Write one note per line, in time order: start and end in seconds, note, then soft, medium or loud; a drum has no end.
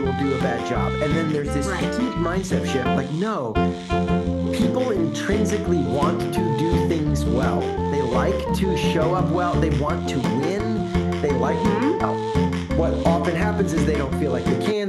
0.04 0.61 F2 medium
0.04 0.24 G4 medium
0.04 long guiro medium
0.23 0.42 A4 medium
0.40 0.65 C4 medium
0.40 0.65 F4 medium
0.40 0.58 G4 medium
0.40 0.65 A4 medium
0.40 high conga medium
0.40 short guiro medium
0.57 0.77 F4 medium
0.57 short guiro medium
0.75 1.03 C2 medium
0.75 1.28 A4 loud
0.75 high conga soft
0.75 long guiro medium
1.10 1.38 A2 medium
1.10 1.35 C4 medium
1.10 1.35 F4 medium
1.10 1.35 A4 medium
1.10 high conga medium
1.10 short guiro medium
1.29 high conga soft
1.29 short guiro medium
1.46 2.02 D2 medium
1.46 1.84 C4 medium
1.46 long guiro medium
1.81 2.05 D4 medium
1.81 2.02 D4 medium
1.81 2.05 F4 medium
1.81 2.05 A4 medium
1.81 high conga medium
1.81 short guiro medium
1.99 2.34 E4 medium
1.99 short guiro medium
2.16 2.44 A1 medium
2.16 high conga soft
2.16 long guiro medium
2.34 high conga medium
2.50 2.79 F2 medium
2.50 2.75 D4 medium
2.50 2.75 F4 medium
2.50 2.75 A4 medium
2.50 high conga medium
2.50 short guiro medium
2.67 2.84 G4 medium
2.67 high conga soft
2.67 short guiro medium
2.85 3.00 F2 medium
2.85 2.97 C4 medium
2.85 2.97 F4 medium
2.85 2.94 F4 medium
2.85 2.97 A4 medium
2.85 high conga medium
2.85 long guiro medium
3.56 3.69 F2 medium
3.56 3.68 C4 medium
3.56 3.64 F4 medium
3.56 3.68 F4 medium
3.56 3.68 A4 medium
3.56 high conga medium
3.56 long guiro medium
3.90 4.04 F2 medium
3.90 4.03 C4 medium
3.90 3.99 F4 medium
3.90 4.03 F4 medium
3.90 4.03 A4 medium
3.90 high conga medium
3.90 long guiro loud
4.08 4.22 F2 medium
4.08 4.20 C4 medium
4.08 4.17 F4 medium
4.08 4.20 F4 medium
4.08 4.21 A4 medium
4.08 high conga medium
4.08 long guiro medium
4.26 4.55 F2 medium
4.26 4.93 C4 medium
4.26 long guiro medium
4.44 4.50 C4 medium
4.44 4.50 F4 medium
4.44 4.51 A4 medium
4.61 4.90 A2 medium
4.61 4.86 C4 medium
4.61 4.86 F4 medium
4.61 4.86 A4 medium
4.61 high conga medium
4.61 short guiro medium
4.79 short guiro medium
4.96 5.25 A2 loud
4.96 5.30 D4 medium
4.96 high conga soft
4.96 long guiro medium
5.31 5.60 F2 loud
5.31 5.50 C4 medium
5.31 5.65 E4 medium
5.31 5.51 F4 medium
5.31 5.51 A4 medium
5.31 high conga medium
5.31 short guiro medium
5.49 high conga soft
5.49 short guiro medium
5.66 5.95 F2 medium
5.66 6.39 F4 medium
5.66 long guiro medium
5.84 5.91 C4 medium
5.84 5.91 F4 medium
5.84 5.91 A4 medium
6.01 6.30 A2 medium
6.01 6.27 C4 medium
6.01 6.27 F4 medium
6.01 6.27 A4 medium
6.01 high conga medium
6.01 short guiro medium
6.19 low conga medium
6.19 short guiro medium
6.36 6.65 A2 medium
6.36 6.86 A4 loud
6.36 high conga soft
6.36 long guiro medium
6.72 7.00 F2 loud
6.72 6.91 C4 medium
6.72 6.91 F4 medium
6.72 6.92 A4 medium
6.72 high conga medium
6.72 low conga medium
6.72 short guiro medium
6.90 high conga soft
6.90 short guiro medium
7.06 7.36 D2 medium
7.06 7.43 D4 medium
7.06 long guiro medium
7.25 7.32 D4 medium
7.25 7.32 F4 medium
7.25 7.32 A4 medium
7.25 high conga medium
7.42 7.71 F2 medium
7.42 7.67 D4 medium
7.42 7.61 F4 medium
7.42 7.68 F4 medium
7.42 7.68 A4 medium
7.42 high conga medium
7.42 short guiro medium
7.59 7.76 G4 medium
7.59 short guiro medium
7.77 8.06 F2 medium
7.77 8.11 A4 loud
7.77 high conga soft
7.77 long guiro medium
8.11 8.41 D2 medium
8.11 8.31 D4 medium
8.11 8.32 F4 medium
8.11 8.32 A4 medium
8.11 8.45 C5 medium
8.11 high conga medium
8.11 short guiro medium
8.31 high conga soft
8.31 short guiro medium
8.46 8.76 D2 medium
8.46 8.55 A#4 medium
8.46 high conga medium
8.46 long guiro medium
8.64 8.72 D4 medium
8.64 8.72 F4 medium
8.64 9.01 A4 medium
8.64 8.73 A4 medium
8.83 9.11 F2 medium
8.83 9.08 D4 medium
8.83 9.08 F4 medium
8.83 9.09 A4 medium
8.83 high conga medium
8.83 short guiro medium
9.00 9.17 F4 medium
9.00 low conga loud
9.00 short guiro medium
9.17 9.46 F2 medium
9.17 9.67 D4 medium
9.17 low conga medium
9.17 long guiro medium
9.53 9.82 D2 loud
9.53 9.72 D4 medium
9.53 9.72 F4 medium
9.53 9.73 A4 medium
9.53 low conga medium
9.53 short guiro medium
9.71 low conga medium
9.71 short guiro medium
9.87 10.17 F2 medium
9.87 10.21 F4 medium
9.87 high timbale medium
9.87 long guiro medium
10.06 10.12 C4 medium
10.06 10.13 F4 medium
10.06 10.13 A4 medium
10.23 10.52 A2 medium
10.23 10.48 C4 medium
10.23 10.49 F4 medium
10.23 10.42 A4 medium
10.23 10.49 A4 medium
10.23 high conga medium
10.23 high timbale medium
10.23 short guiro medium
10.41 10.49 G4 medium
10.41 high timbale medium
10.41 short guiro medium
10.59 10.87 A2 medium
10.59 11.25 F4 medium
10.59 high conga soft
10.59 high timbale medium
10.59 long guiro medium
10.78 high conga medium
10.94 11.23 F2 loud
10.94 11.13 C4 medium
10.94 11.13 F4 medium
10.94 11.13 A4 medium
10.94 high conga medium
10.94 high timbale medium
10.94 short guiro medium
11.12 high conga soft
11.12 high timbale medium
11.12 short guiro medium
11.28 11.58 F2 medium
11.28 11.47 A4 medium
11.28 high timbale medium
11.28 long guiro medium
11.47 11.53 C4 medium
11.47 11.54 F4 medium
11.47 11.54 A4 medium
11.47 11.80 A#4 medium
11.64 11.93 A2 medium
11.64 11.89 C4 medium
11.64 11.89 F4 medium
11.64 11.89 A4 medium
11.64 high conga medium
11.64 high timbale medium
11.64 short guiro medium
11.82 11.98 A4 medium
11.82 high timbale medium
11.82 short guiro medium
12.00 12.28 A2 medium
12.00 12.49 A4 loud
12.00 high conga soft
12.00 high timbale medium
12.00 long guiro medium
12.34 12.64 F2 medium
12.34 12.53 C4 medium
12.34 12.54 F4 medium
12.34 12.53 A4 medium
12.34 high conga medium
12.34 low conga medium
12.34 high timbale medium
12.34 low timbale medium
12.34 short guiro medium
12.53 high conga soft
12.53 high timbale medium
12.53 short guiro medium
12.70 12.99 D2 medium
12.70 13.03 C4 medium
12.70 high timbale medium
12.70 long guiro medium
12.88 12.94 D4 medium
12.88 12.94 F4 medium
12.88 12.94 A4 medium
13.05 13.34 F2 medium
13.05 13.22 D4 medium
13.05 13.31 D4 medium
13.05 13.31 F4 medium
13.05 13.31 A4 medium
13.05 high conga medium
13.05 high timbale medium
13.05 short guiro medium
13.24 13.42 E4 medium
13.24 high timbale medium
13.24 short guiro medium
13.41 13.69 F2 medium
13.41 13.59 F4 medium
13.41 high conga soft
13.41 high timbale medium
13.41 long guiro medium
13.58 13.75 D4 medium
13.58 high conga medium
13.76 14.04 D2 loud
13.76 13.94 D4 medium
13.76 13.84 D4 medium
13.76 13.95 F4 medium
13.76 13.95 A4 medium
13.76 high conga medium
13.76 high timbale medium
13.76 short guiro medium
13.94 14.02 E4 medium
13.94 high conga soft
13.94 high timbale medium
13.94 short guiro medium
14.11 14.39 F2 medium
14.11 14.74 F4 medium
14.11 high timbale medium
14.11 long guiro medium
14.30 14.35 C4 medium
14.30 14.36 F4 medium
14.30 14.36 A4 medium
14.46 14.74 A2 medium
14.46 14.72 C4 medium
14.46 14.72 F4 medium
14.46 14.72 A4 medium
14.46 high conga medium
14.46 high timbale medium
14.46 short guiro medium
14.64 high timbale medium
14.64 short guiro medium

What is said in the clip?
will do a bad job. And then there's this right. huge mindset shift like, no, people intrinsically want to do things well. They like to show up well. They want to win. They like, mm-hmm. well, what often happens is they don't feel like they can.